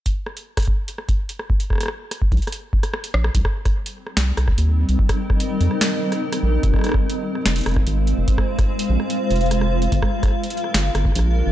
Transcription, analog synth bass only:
\new Staff \with { instrumentName = "Analog synth bass" } { \clef bass \time 4/4 \key c \minor \tempo 4 = 146 r1 | r4. c,16 r4. r16 bes,,8 | c,16 r4. r16 c,8 c,8 ees,8. c,16 | r4. f,16 r4. r16 bes,,8 |
f,,16 r4. r16 f,,8 f,,8 aes,,8. f,,16 | r4. bes,,16 r8. f,,4. | g,,16 r4. r16 g,,8 g,,8 bes,,8. g,,16 | }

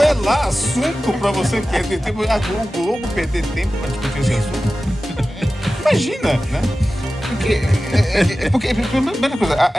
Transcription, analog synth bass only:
\new Staff \with { instrumentName = "Analog synth bass" } { \clef bass \time 4/4 \key g \phrygian \tempo 4 = 150 g,,4. c,8 c,16 c,16 c,8 c,8 bes,,16 bes,,16 | bes,,16 r4 r16 bes,,8 bes,,16 bes,,16 r4 aes,,8~ | aes,,4. aes,,8 aes,,16 aes,,8 aes,,8 aes,,8 aes,,16 | g,,16 r4 r16 g,,8 g,,16 g,,16 r4 g,,8~ |
g,,4. c,8 c,16 c,16 c,8 c,8 bes,,16 bes,,16 | bes,,16 r4 r16 bes,,8 bes,,16 bes,,16 r4 aes,,8 | }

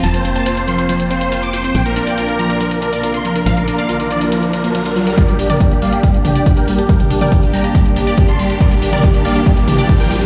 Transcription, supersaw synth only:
\new Staff \with { instrumentName = "Supersaw synth" } { \time 4/4 \key g \minor \tempo 4 = 140 a''16 c''16 c''16 a''16 c''16 c''16 c'''16 c''16 c''16 r16 c''16 c''16 c''16 d'''16 c''16 c''16 | g''16 bes'16 bes'16 g''16 bes'16 bes'16 bes''16 bes'16 bes'16 r16 bes'16 bes'16 bes'16 c'''16 bes'16 bes'16 | f''16 bes'16 bes'16 f''16 bes'16 bes'16 d''16 bes'16 bes'16 r16 bes'16 bes'16 bes'16 bes'16 bes'16 bes'16 | <bes' d''>16 g'16 g'16 <bes' d''>16 g'16 g'16 <d'' f''>16 g'16 g'16 r16 g'16 g'16 g'16 <bes' g''>16 g'16 g'16 |
<bes' g''>16 g'16 g'16 <bes' g''>16 g'16 g'16 <g'' bes''>16 g'16 g'16 r16 g'16 g'16 g'16 <a'' c'''>16 g'16 g'16 | <bes' d''>16 g'16 g'16 <bes' d''>16 g'16 g'16 <d'' f''>16 g'16 g'16 r16 g'16 g'16 g'16 <bes' g''>16 g'16 g'16 | }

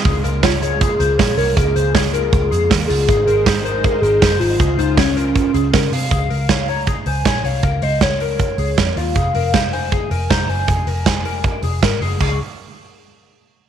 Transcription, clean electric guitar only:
\new Staff \with { instrumentName = "Clean electric guitar" } { \time 4/4 \key des \major \tempo 4 = 158 aes'8 bes'8 des''8 des''8 aes'8 c''8 des''8 des''8 | bes'8 c''8 des''8 bes'4 aes'8 bes'8 f'8 | aes'8 bes'8 c''8 c''8 aes'8 bes'8 c''8 c''8 | aes'8 c''8 des''8 bes'4 aes'8 bes'8 aes'8 |
aes'8 bes'8 des''8 des''8 aes'8 c''8 des''8 des''8 | bes'8 c''8 des''8 bes'4 aes'8 bes'8 f'8 | aes'8 bes'8 c''8 c''8 aes'8 bes'8 c''8 c''8 | aes'8 bes'8 c''8 bes'4 aes'8 bes'8 aes'8 |
aes'8 r2. r8 | }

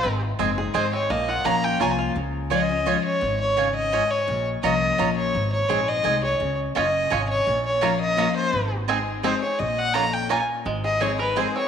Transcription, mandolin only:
\new Staff \with { instrumentName = "Mandolin" } { \time 3/4 \key des \major \tempo 4 = 170 r4 <c' aes' ees'' aes''>16 r8. <c' aes' ees'' aes''>16 r8. | r4 <des' f' des'' bes''>16 r8. <des' f' des'' bes''>16 r8. | r4 <des' f' des'' aes''>16 r8. <des' f' des'' aes''>16 r8. | r4 <des' f' des'' aes''>16 r8. <des' f' des'' aes''>16 r8. |
r4 <des' f' des'' bes''>16 r8. <des' f' des'' bes''>16 r8. | r4 <c' aes' ees'' aes''>16 r8. <c' aes' ees'' aes''>16 r8. | r4 <des' f' des'' aes''>16 r8. <des' f' des'' aes''>16 r8. | r4 <des' f' des'' bes''>16 r8. <des' f' des'' bes''>16 r8. |
r4 <c' aes' ees'' aes''>16 r8. <c' aes' ees'' aes''>16 r8. | r4 <des' f' des'' bes''>16 r8. <des' f' des'' bes''>16 r8. | r4 <c' aes' ees'' aes''>16 r8. <c' aes' ees'' aes''>16 r8. | }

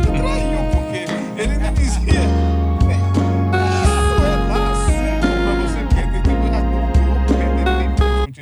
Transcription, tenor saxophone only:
\new Staff \with { instrumentName = "Tenor saxophone" } { \time 6/8 \key ees \dorian \tempo 4. = 58 ees'2~ ees'8 r8 | r2 ges'8 aes'8~ | aes'8 aes'8 ees'8 f'4 r8 | r2 ges'8 aes'8 | }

